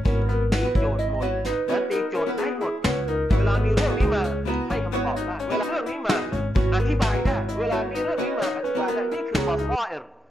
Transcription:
<<
  \new Staff \with { instrumentName = "Analog synth lead" } { \time 7/4 \key e \lydian \tempo 4 = 129 ais'4 b'8 cis''8 dis''8 cis''8 b'4 ais'8 ais'8 gis'4 b'8 ais'8~ | ais'8 gis'2. r2. r8 | fis'8 ais'8 b'8 cis''8 dis''8 cis''8 b'8 dis''8 cis''8 b'8 ais'4 gis'4 | }
  \new Staff \with { instrumentName = "Hollow-body jazz guitar" } { \time 7/4 \key e \lydian <b e' fis'>8. r8 <b e' fis' b'>8. r8 <b e' fis' b'>8 r8 <b e' fis' b'>8. r8 <b e' fis' b'>8. r8 <b e' fis' b'>8 r8 | <b e' fis' cis''>8. r8 <b e' fis' gis'>8. r8 <b e' fis' ais'>8 r8 <b e' fis' cis''>8. r8 <b e' fis' b'>8. r8 <b e' fis' gis'>8 r8 | <b e' fis' b'>8. r8 <b e' fis' ais'>8. r8 <b e' fis' b'>8 r8 <b e' fis' b'>8. r8 <b e' fis' ais'>8. r8 <b e' fis' ais'>8 r8 | }
  \new Staff \with { instrumentName = "Grand piano" } { \time 7/4 \key e \lydian cis'8 b8 fis'8 e'8 e'8 fis'8 dis'8 cis'8 dis'8 cis'8 b8 e'8 cis'8 dis'8 | e'8 b8 b8 dis'8 cis'8 b8 cis'8 b8 dis'8 cis'8 dis'8 e'8 dis'8 cis'8 | cis'8 b8 fis'8 e'8 e'8 fis'8 dis'8 cis'8 dis'8 cis'8 b8 e'8 cis'8 dis'8 | }
  \new Staff \with { instrumentName = "Upright bass" } { \clef bass \time 7/4 \key e \lydian gis,,4. gis,,2 r2 r8 cis,4 | gis,,4. cis,4. gis,,2 r4. gis,,8 | gis,,4. gis,,2 r2 r8 cis,4 | }
  \new DrumStaff \with { instrumentName = "Drums" } \drummode { \time 7/4 <hh bd>8 hh8 <hh sn>8 <hh bd>8 hh8 hh8 <hh sn>8 hh8 hh8 hh8 hh8 hh8 <hh sn>8 hh8 | <hh bd>8 hh8 <hh sn>8 <hh bd>8 hh8 hh8 hh8 hh8 hh8 hh8 hh8 hh8 <hh sn>8 hh8 | <hh bd>8 hh8 <hh sn>8 <hh bd>8 hh8 hh8 hh8 hh8 <hh sn>8 hh8 hh8 hh8 <hh sn>8 hh8 | }
>>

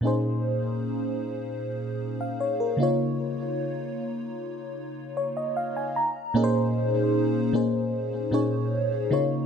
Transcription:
\new Staff \with { instrumentName = "FM electric piano" } { \time 4/4 \key bes \minor \tempo 4 = 76 << { r2 r8. f''16 des''16 bes'8 r16 | r2 r8 des''16 ees''16 f''16 aes''16 bes''8 | r1 | } \\ { <bes, bes des' ees' aes' c''>2.~ <bes, bes des' ees' aes' c''>8 <des bes ees' f' des''>8~ | <des bes ees' f' des''>2.~ <des bes ees' f' des''>8 r8 | <bes, bes des' ees' aes' bes' c''>4~ <bes, bes des' ees' aes' bes' c''>16 r16 <bes, bes des' ees' aes' c''>4 <bes, bes des' ees' aes' des''>4 <des bes ees' f' des''>8 | } >> }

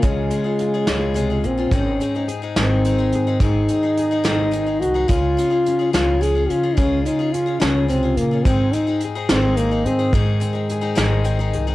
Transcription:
<<
  \new Staff \with { instrumentName = "Steel-string acoustic guitar" } { \time 6/8 \key aes \major \tempo 4. = 71 <des aes des' f' aes'>8 <aes des' f' aes'>16 <des' f' aes'>8 <des' f' aes'>16 <des aes des' f' aes'>8 <aes des' f' aes'>16 <des' f' aes'>8 <des' f' aes'>16 | <aes, ees aes c' ees' aes'>8 <aes c' ees' aes'>16 <aes c' ees' aes'>8 <aes c' ees' aes'>16 <aes, ees aes c' ees' aes'>8 <aes c' ees' aes'>16 <aes c' ees' aes'>8 <aes c' ees' aes'>16 | <aes, ees aes c' ees' aes'>8 <aes c' ees' aes'>16 <aes c' ees' aes'>8 <aes c' ees' aes'>16 <aes, ees aes c' ees' aes'>8 <aes c' ees' aes'>16 <aes c' ees' aes'>8 <aes c' ees' aes'>16 | <des aes des' f' aes'>8 <aes des' f' aes'>16 <des' f' aes'>8 <des' f' aes'>16 <des aes des' f' aes'>8 <aes des' f' aes'>16 <des' f' aes'>8 <des' f' aes'>16 |
<des aes des' f' aes'>8 <aes des' f' aes'>16 <des' f' aes'>8 <des' f' aes'>16 <des aes des' f' aes'>8 <aes des' f' aes'>16 <des' f' aes'>8 <des' f' aes'>16 | <aes, ees aes c' ees' aes'>8 <aes c' ees' aes'>16 <aes c' ees' aes'>8 <aes c' ees' aes'>16 <aes, ees aes c' ees' aes'>8 <aes c' ees' aes'>16 <aes c' ees' aes'>8 <aes c' ees' aes'>16 | <aes, ees aes c' ees' aes'>8 <aes c' ees' aes'>16 <aes c' ees' aes'>8 <aes c' ees' aes'>16 <aes, ees aes c' ees' aes'>8 <aes c' ees' aes'>16 <aes c' ees' aes'>8 <aes c' ees' aes'>16 | }
  \new Staff \with { instrumentName = "Trombone" } { \time 6/8 \key aes \major aes2~ aes8 c'8 | des'4 r8 c'4. | ees'2~ ees'8 ges'8 | f'4. f'8 aes'8 f'8 |
des'8 ees'8 f'8 des'8 c'8 bes8 | c'8 ees'8 r8 c'8 bes8 c'8 | aes2~ aes8 r8 | }
  \new Staff \with { instrumentName = "Steel-string acoustic guitar" } { \time 6/8 \key aes \major << { f'4 f'2 | r4 aes'8 ees'4 aes'8 | r4 aes'8 ees'4 ees'8 | r4 des'8 des'4 des'8 |
r4 des'2 | r4 aes'8 ees'4 aes'8 | r4 aes'8 ees'4 aes'8 | } \\ { des4. des8 c8 bes,8 | aes,4. ees4. | aes,4. ees4. | des4. f4. |
des4. des8 c8 bes,8 | aes,4. ees4. | aes,4. ees4. | } >> }
  \new Staff \with { instrumentName = "Upright bass" } { \clef bass \time 6/8 \key aes \major des,8 r4 des,4 bes,,8 | aes,,8 r4 aes,,4 aes,8 | aes,,8 r4 aes,,4 c,8 | des,8 r4 des,4 des8 |
des,8 r4 des,4 des8 | aes,,8 r4 aes,,4 aes,8 | aes,,8 r4 aes,,4 c,8 | }
  \new DrumStaff \with { instrumentName = "Drums" } \drummode { \time 6/8 <hh bd>8 hh8 hh8 <hh sn>8 hh8 hh8 | <hh bd>8 hh8 hh8 <hh sn>8 hh8 hh8 | <hh bd>8 hh8 hh8 <hh sn>8 hh8 hh8 | <hh bd>8 hh8 hh8 <hh sn>8 hh8 hh8 |
<hh bd>8 hh8 hh8 <hh sn>8 hh8 hh8 | <hh bd>8 hh8 hh8 <hh sn>8 hh8 hh8 | <hh bd>8 hh8 hh8 <hh sn>8 hh8 hh8 | }
>>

